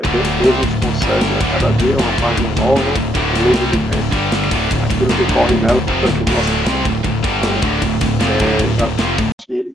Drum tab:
CC |--------|--------|--------|--------|
RD |xxxxxxxx|xxxxxxxx|xxxxxxxx|xxxxxx--|
SD |-oo---o-|--o--oo-|-oo---o-|--o--o-o|
BD |o--ooo-o|oo-ooo-o|o--ooo-o|oo-oooo-|

CC |x-------|--------|
RD |-xxxxxxx|xxxxxxxx|
SD |-oo--oo-|-oo---o-|
BD |o--ooo-o|oo-ooo-o|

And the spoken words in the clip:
é, Deus nos concede a cada dia uma página nova no livro do tempo. Aquilo que corre nela é por nossa conta. Então, é, eu acho que,